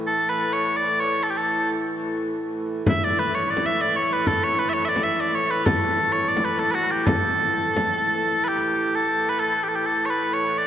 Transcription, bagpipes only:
0.07 0.29 A4 medium
0.29 0.53 B4 medium
0.53 0.77 C#5 medium
0.77 1.00 D5 medium
1.00 1.23 C#5 loud
1.23 1.30 A4 medium
1.30 1.37 G4 medium
1.37 1.69 A4 medium
2.89 3.04 E5 loud
3.04 3.19 D5 loud
3.19 3.35 B4 loud
3.35 3.51 C#5 medium
3.51 3.66 D5 medium
3.66 3.81 E5 medium
3.81 3.97 D5 loud
3.97 4.13 C#5 medium
4.13 4.28 B4 medium
4.28 4.44 A4 loud
4.44 4.59 C#5 medium
4.59 4.69 B4 medium
4.69 4.74 E5 medium
4.74 4.85 C#5 medium
4.85 5.03 D5 loud
4.85 4.89 E5 loud
5.03 5.20 E5 medium
5.20 5.35 D5 loud
5.35 5.51 C#5 medium
5.51 5.66 B4 medium
5.66 6.12 A4 medium
6.12 6.29 C#5 medium
6.29 6.45 D5 medium
6.45 6.60 B4 medium
6.59 6.71 A4 medium
6.71 6.91 F#4 medium
6.71 6.75 B4 medium
6.91 7.06 G4 medium
7.06 8.44 A4 medium
8.44 8.95 G4 medium
8.44 8.48 B4 medium
8.95 9.29 A4 medium
9.29 9.40 B4 medium
9.40 9.63 A4 medium
9.63 9.68 G4 medium
9.68 9.75 A4 medium
9.75 9.86 G4 medium
9.86 10.06 A4 medium
10.06 10.10 C#5 medium
10.10 10.33 B4 medium
10.33 10.58 C#5 medium
10.58 10.66 D5 medium

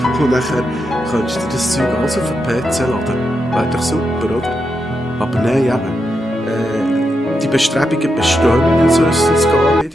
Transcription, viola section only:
0.00 0.88 G#3 medium
0.00 2.61 F#4 soft
0.93 2.65 F#3 medium
2.64 3.47 G#3 soft
2.64 3.47 F#4 soft
3.51 4.40 G#3 soft
3.51 4.40 F#4 soft
4.42 5.35 G#3 soft
4.42 5.35 F#4 soft
5.37 7.96 C#4 soft
5.37 8.00 G#4 soft
8.19 8.40 F#3 soft
8.19 8.41 F#4 soft
8.41 8.64 G#3 soft
8.41 8.64 E4 soft
8.65 8.87 F#3 soft
8.65 8.87 F#4 soft
8.85 9.08 G#3 soft
8.85 9.08 E4 soft
9.07 9.28 F#3 soft
9.07 9.29 F#4 soft
9.29 9.53 G#3 soft
9.29 9.52 E4 soft
9.52 9.75 F#3 soft
9.52 9.75 F#4 soft
9.74 9.81 G#3 soft
9.74 9.81 E4 soft

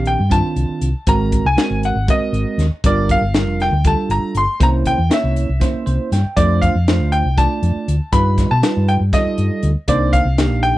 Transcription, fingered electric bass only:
0.00 0.15 A#1 medium
0.20 0.40 G2 medium
0.56 0.67 C2 medium
0.81 0.92 C2 medium
1.07 1.39 G#1 medium
1.45 1.56 C2 medium
1.70 1.92 G#1 medium
1.95 2.06 G#1 medium
2.20 muted fingered electric bass stroke soft
2.33 2.44 G#1 medium
2.58 2.69 D#2 medium
2.71 muted fingered electric bass stroke soft
2.84 3.16 G1 medium
3.21 3.47 G1 medium
3.47 3.68 F1 medium
3.71 3.93 D2 medium
4.09 4.20 G1 medium
4.35 4.46 G1 medium
4.61 4.92 C2 medium
4.98 5.09 E2 medium
5.24 5.45 C2 medium
5.49 5.59 C2 medium
5.74 muted fingered electric bass stroke soft
5.87 5.97 C2 medium
6.12 6.22 G2 medium
6.25 muted fingered electric bass stroke soft
6.37 6.68 F2 medium
6.75 7.00 F2 medium
7.00 7.21 D2 medium
7.25 7.46 C2 medium
7.63 7.73 F2 medium
7.75 muted fingered electric bass stroke soft
7.88 7.98 D2 medium
8.13 8.44 G2 medium
8.51 8.61 B2 medium
8.77 8.97 G2 medium
9.00 9.11 G2 medium
9.26 muted fingered electric bass stroke soft
9.38 9.49 G2 medium
9.63 9.74 D2 medium
9.76 muted fingered electric bass stroke soft
9.88 10.20 C2 loud
10.25 10.50 C2 medium
10.50 10.72 A#1 medium

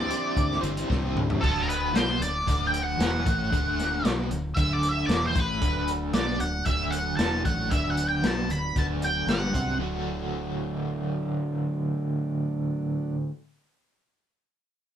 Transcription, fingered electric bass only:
0.00 0.12 D2 medium
0.37 0.57 D2 medium
0.63 0.83 G1 medium
0.90 1.13 C2 medium
1.15 1.39 D2 medium
1.43 1.91 D1 medium
1.94 2.18 B1 medium
2.20 2.44 D1 medium
2.47 2.96 D1 medium
2.99 3.23 E1 medium
3.26 3.50 A1 medium
3.53 4.01 D1 medium
4.04 4.28 B1 medium
4.31 4.55 D1 medium
4.57 5.05 D1 medium
5.09 5.33 E1 medium
5.36 5.59 A1 medium
5.62 6.10 D1 medium
6.14 6.38 B1 medium
6.40 6.64 D1 medium
6.66 7.14 D1 medium
7.18 7.42 E1 medium
7.45 7.69 A1 medium
7.71 8.19 D1 medium
8.23 8.47 B1 medium
8.49 8.73 D1 medium
8.76 9.24 D1 medium
9.27 9.51 G1 medium
9.54 9.78 C2 medium
9.79 13.17 D1 medium

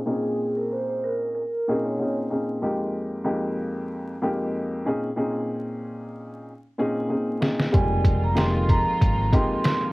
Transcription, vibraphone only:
0.08 0.55 G#4 loud
0.57 0.70 A#4 medium
0.72 0.88 C5 medium
0.90 1.02 C5 medium
1.04 1.32 A#4 medium
1.35 1.82 A#4 medium
1.85 2.14 C#5 medium
7.74 8.20 G#5 loud
8.24 8.36 A#5 medium
8.38 8.54 C6 medium
8.55 8.68 C6 medium
8.69 9.29 A#5 medium
9.33 9.80 C6 medium

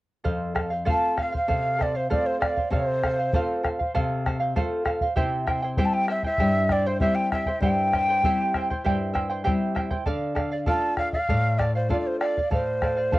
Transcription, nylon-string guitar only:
0.25 0.85 F2 medium
0.86 1.35 A3 soft
0.86 1.36 C4 soft
0.86 1.36 F4 soft
1.48 2.07 C3 medium
2.10 2.59 A3 soft
2.10 2.59 C4 soft
2.10 2.59 F4 soft
2.70 3.30 C3 medium
3.33 3.81 A3 soft
3.33 3.82 C4 soft
3.33 3.82 F4 soft
3.95 4.54 C3 medium
4.56 5.04 A3 soft
4.56 5.05 C4 soft
4.56 5.05 F4 soft
5.18 5.76 C3 medium
5.77 6.26 G3 soft
5.77 6.27 C4 soft
5.77 6.27 E4 soft
6.40 6.99 G2 medium
7.00 7.49 G3 soft
7.00 7.49 C4 soft
7.00 7.49 E4 soft
7.61 8.20 G2 medium
8.23 8.72 G3 soft
8.23 8.72 C4 soft
8.23 8.73 E4 soft
8.85 9.43 G2 medium
9.46 9.94 G3 soft
9.46 9.94 C4 soft
9.46 9.95 E4 soft
10.07 10.66 D3 medium
10.67 11.16 A3 soft
10.67 11.16 D4 soft
10.67 11.16 F4 soft
11.30 11.89 A2 medium
11.89 12.39 A3 soft
11.89 12.39 D4 soft
11.89 12.39 F4 soft
12.51 13.10 A2 soft
13.11 13.19 A3 soft
13.11 13.19 D4 soft
13.11 13.19 F4 soft

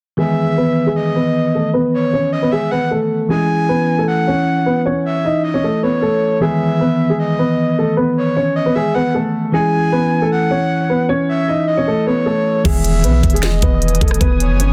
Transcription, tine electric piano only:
0.17 3.26 D#3 medium
0.17 3.25 E3 medium
0.17 3.26 B3 medium
0.17 3.27 B4 medium
3.29 6.37 E3 medium
3.29 6.38 C#4 medium
3.29 6.38 E4 medium
6.40 9.49 D#3 medium
6.40 9.49 E3 medium
6.40 9.49 B3 medium
6.40 9.50 B4 medium
9.52 12.60 E3 medium
9.52 12.61 C#4 medium
9.52 12.62 E4 medium
12.64 14.72 D#3 medium
12.64 14.72 E3 medium
12.64 14.72 B3 medium
12.64 14.72 G#4 medium

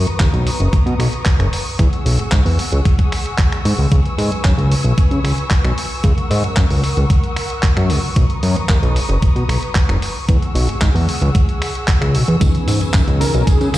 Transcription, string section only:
0.00 1.77 B4 medium
0.00 1.77 A#5 medium
0.00 1.76 C#6 medium
0.00 1.77 D#6 medium
1.79 3.89 G#4 medium
1.79 3.89 F#5 medium
1.79 13.78 C#6 medium
1.79 8.12 E6 medium
3.92 6.02 B4 medium
3.92 6.02 G#5 medium
6.04 8.14 A#4 medium
6.04 8.14 F#5 medium
8.17 10.27 B4 medium
8.17 10.27 A#5 medium
8.17 10.27 D#6 medium
10.29 12.39 G#4 medium
10.29 12.39 F#5 medium
10.29 13.78 E6 medium
12.40 13.78 B4 medium
12.40 13.78 G#5 medium

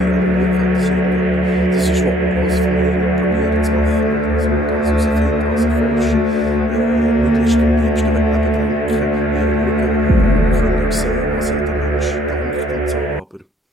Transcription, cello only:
0.00 2.17 F#3 loud
2.17 3.32 F#3 medium
3.30 4.43 A3 medium
4.44 5.59 A3 loud
5.58 6.15 A#3 medium
6.14 6.71 A3 medium
6.70 7.85 A#3 medium
7.83 8.88 A3 medium
8.88 8.96 A#3 medium
8.94 11.78 A3 medium

